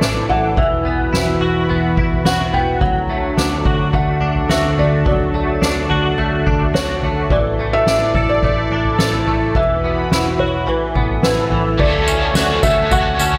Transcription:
Already playing: clean electric guitar E3 A3, analog synth pad E4 A4 D5
0.01 picked electric bass A1, clean electric guitar D4, snare
0.29 picked electric bass A1, clean electric guitar E3, felt piano F#5, floor tom
0.56 picked electric bass E1, analog synth pad E3 F#4 B4 B5, clean electric guitar E3, felt piano E5, kick, floor tom
0.85 clean electric guitar B3
0.99 floor tom
1.13 picked electric bass E1, clean electric guitar E4, snare
1.40 picked electric bass E1, clean electric guitar F#4
1.69 picked electric bass E1, clean electric guitar B3, floor tom
1.97 picked electric bass E1, clean electric guitar E4, kick
2.11 floor tom
2.25 picked electric bass E1, clean electric guitar F#4, felt piano F#5, snare
2.53 picked electric bass E1, clean electric guitar B3, felt piano G5, floor tom
2.81 picked electric bass D2, analog synth pad D3 D4 A4 A5, clean electric guitar F#3, felt piano F#5, kick, floor tom
3.10 clean electric guitar A3
3.37 picked electric bass D2, clean electric guitar D4, snare
3.65 picked electric bass D2, clean electric guitar F#4, kick, floor tom
3.93 picked electric bass D2, clean electric guitar A3, felt piano F#5, kick, floor tom
4.21 picked electric bass D2, clean electric guitar D4
4.36 floor tom
4.49 picked electric bass D2, clean electric guitar F#4, felt piano E5, snare
4.78 picked electric bass D2, clean electric guitar A3, felt piano D5, floor tom
5.06 picked electric bass D2, clean electric guitar F#3, felt piano D5, kick, floor tom
5.34 clean electric guitar A3
5.62 picked electric bass D2, clean electric guitar D4, snare
5.90 picked electric bass D2, clean electric guitar F#4, floor tom
6.18 picked electric bass D2, clean electric guitar A3, floor tom
6.46 picked electric bass D2, clean electric guitar D4, kick
6.61 floor tom
6.74 picked electric bass D2, clean electric guitar F#4, felt piano C#5, snare
7.02 picked electric bass D2, clean electric guitar A3, floor tom
7.30 picked electric bass A1, clean electric guitar E3, analog synth pad E4 D5, felt piano D5, kick, floor tom
7.59 clean electric guitar A3
7.73 felt piano E5
7.87 picked electric bass A1, clean electric guitar D4, felt piano E5, snare
8.14 picked electric bass A1, clean electric guitar A4, kick, floor tom
8.29 felt piano D5
8.42 picked electric bass A1, clean electric guitar A3, felt piano D5, kick, floor tom
8.71 picked electric bass A1, clean electric guitar D4
8.85 floor tom
8.99 picked electric bass A1, clean electric guitar A4, snare
9.26 picked electric bass A1, clean electric guitar A3, floor tom
9.55 picked electric bass E1, analog synth pad E3 F#4 B4 B5, clean electric guitar E3, felt piano E5, kick, floor tom
9.84 clean electric guitar B3
10.11 picked electric bass E1, clean electric guitar E4, snare
10.39 picked electric bass E1, clean electric guitar F#4, felt piano C#5, floor tom
10.67 picked electric bass A1, clean electric guitar E3, analog synth pad A4, felt piano B4, floor tom
10.95 picked electric bass A1, clean electric guitar B3, kick
11.10 floor tom
11.22 picked electric bass A1, clean electric guitar E4, felt piano B4, snare
11.50 picked electric bass A1, clean electric guitar E3, floor tom
11.78 picked electric bass D2, overdriven electric guitar D3 C#4 F#4 A4, clean electric guitar A3, analog synth pad A4 F#5 C#6, felt piano D5, kick, floor tom, crash
12.07 clean electric guitar C#4, overdriven electric guitar F#4 A4, tambourine
12.11 overdriven electric guitar C#4
12.34 picked electric bass D2, overdriven electric guitar D3 C#4 F#4, clean electric guitar F#4, snare, tambourine
12.39 overdriven electric guitar A4
12.63 picked electric bass D2, clean electric guitar A3, overdriven electric guitar F#4 A4, felt piano E5, kick, floor tom, tambourine
12.67 overdriven electric guitar C#4
12.91 picked electric bass D2, overdriven electric guitar D3 C#4 F#4 A4, clean electric guitar F#4, felt piano F#5, kick, floor tom, tambourine
13.18 picked electric bass D2, clean electric guitar C#4, overdriven electric guitar F#4 A4, tambourine
13.23 overdriven electric guitar C#4
13.33 floor tom

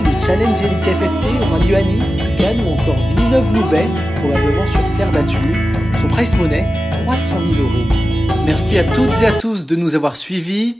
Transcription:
0.03 fretless electric bass A1, clean electric guitar A2 E3 A3 C#4 E4, sitar F#4, kick, floor tom
0.22 sitar G#4
0.43 clean electric guitar E3 A3 C#4 E4, sitar F#4
0.62 clean electric guitar A3 C#4 E4, floor tom
0.82 clean electric guitar A2 E3 A3 C#4 E4, sitar E4
1.00 sitar D#4
1.21 fretless electric bass A1, clean electric guitar E3 A3 C#4 E4, sitar C#4
1.41 clean electric guitar A3 C#4 E4, floor tom
1.60 fretless electric bass A1, clean electric guitar E3 A3 C#4 E4, kick, floor tom
1.79 clean electric guitar A3 C#4 E4
2.00 fretless electric bass C#2, floor tom
2.18 clean electric guitar A3 C#4 E4, floor tom
2.37 fretless electric bass B1, clean electric guitar A2 E3 A3 C#4 E4, snare
2.59 floor tom
2.78 fretless electric bass A1, clean electric guitar E3 A3 C#4 E4, floor tom, mid tom
2.97 clean electric guitar A3 C#4 E4
3.17 fretless electric bass A1, clean electric guitar A2 E3 A3 C#4 E4, sitar E4, kick, floor tom
3.54 clean electric guitar E3 A3 C#4 E4, sitar F#4
3.75 clean electric guitar A3 C#4 E4, floor tom
3.95 clean electric guitar A2 E3 A3 C#4 E4
4.15 sitar E4, floor tom
4.35 fretless electric bass A1, clean electric guitar E3 A3 C#4 E4, sitar G#4
4.54 clean electric guitar A3 C#4 E4
4.73 fretless electric bass A1, clean electric guitar E3 A3 C#4 E4, sitar F#4, kick, floor tom
4.94 clean electric guitar A3 C#4 E4
5.13 sitar E4, floor tom
5.33 clean electric guitar A3 C#4 E4, floor tom
5.53 clean electric guitar A2 E3 A3 C#4 E4
5.74 floor tom
5.92 clean electric guitar E3 A3 C#4 E4, floor tom
6.13 clean electric guitar A3 C#4 E4, mid tom
6.32 fretless electric bass A1, clean electric guitar A2 E3 A3 C#4 E4, kick, floor tom
6.73 clean electric guitar E3 A3 C#4 E4
6.92 clean electric guitar A3 C#4 E4, floor tom
7.12 clean electric guitar A2 E3 A3 C#4 E4
7.31 floor tom
7.49 fretless electric bass A1, clean electric guitar E3 A3 C#4
7.54 clean electric guitar E4
7.70 clean electric guitar A3 C#4 E4
7.90 fretless electric bass A1, clean electric guitar E3 A3 C#4 E4, kick, floor tom
8.11 clean electric guitar A3 C#4 E4
8.29 sitar F#4, floor tom
8.48 clean electric guitar A3 C#4 E4, floor tom
8.69 clean electric guitar A2 E3 A3 C#4 E4
8.88 sitar G#4, floor tom
9.08 clean electric guitar E3 A3 C#4 E4, sitar A4, floor tom
9.28 clean electric guitar A3 C#4 E4, sitar G#4, mid tom

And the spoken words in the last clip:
Le Challenge Elite FFT aura lieu à Nice, Cannes ou encore Villeneuve-Loubet, probablement sur terre battue. Son price monnaie, 300 000 euros. Merci à toutes et à tous de nous avoir suivis.